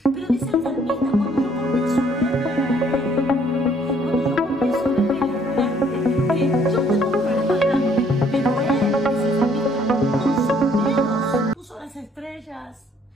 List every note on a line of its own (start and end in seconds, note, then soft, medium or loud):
0.05 11.53 E3 medium
0.05 3.86 B3 medium
0.05 0.09 C#4 medium
0.05 3.86 G#4 medium
0.05 11.53 C#5 medium
0.29 0.36 B3 medium
0.41 0.51 C#3 medium
0.53 0.60 E4 loud
0.65 0.72 C#4 medium
0.77 0.87 B3 medium
0.89 0.93 C#5 medium
1.01 1.08 C#4 medium
1.13 1.23 G#3 medium
1.25 1.29 C#4 medium
1.37 1.41 C#4 loud
1.73 1.83 B3 medium
1.97 2.01 C#4 medium
2.21 2.28 B3 medium
2.33 2.43 C#3 medium
2.45 2.52 E4 loud
2.57 2.64 C#4 medium
2.69 2.79 B3 medium
2.81 2.85 C#5 medium
2.93 3.00 C#4 medium
3.05 3.15 G#3 medium
3.17 3.21 C#4 medium
3.29 3.33 C#4 loud
3.65 3.75 B3 medium
3.89 11.53 A3 medium
3.89 3.93 C#4 medium
3.89 7.70 F#4 medium
4.13 4.20 B3 medium
4.25 4.35 C#3 medium
4.37 4.44 E4 loud
4.49 4.56 C#4 medium
4.61 4.71 B3 medium
4.73 4.77 C#5 medium
4.85 4.92 C#4 medium
4.97 5.07 G#3 medium
5.09 5.13 C#4 medium
5.21 5.25 C#4 medium
5.57 5.67 B3 medium
5.81 5.85 C#4 medium
6.05 6.12 B3 medium
6.17 6.27 C#3 medium
6.29 6.36 E4 loud
6.41 6.48 C#4 medium
6.53 6.63 B3 medium
6.65 6.69 C#5 medium
6.77 6.84 C#4 medium
6.89 6.99 G#3 medium
7.01 7.08 C#5 medium
7.13 7.20 G#4 loud
7.49 7.56 F#4 medium
7.61 7.71 C#5 loud
7.73 7.77 C#4 medium
7.73 9.64 G#4 medium
7.97 8.04 B3 medium
8.10 8.19 C#3 medium
8.21 8.25 C#3 loud
8.34 8.40 C#4 medium
8.45 8.55 B3 medium
8.57 8.61 C#5 medium
8.69 8.76 C#4 medium
8.81 8.91 G#3 medium
8.93 8.97 C#4 medium
9.05 9.09 C#4 loud
9.41 9.51 B3 medium
9.65 9.69 C#4 medium
9.65 11.53 A4 medium
9.89 9.96 B3 medium
10.01 10.11 C#3 medium
10.13 10.17 C#3 loud
10.25 10.32 C#4 medium
10.37 10.47 B3 medium
10.49 10.53 C#5 medium
10.61 10.68 C#4 medium
10.74 10.83 G#3 medium
10.86 10.89 C#4 medium
10.98 11.01 C#4 loud
11.34 11.43 B3 medium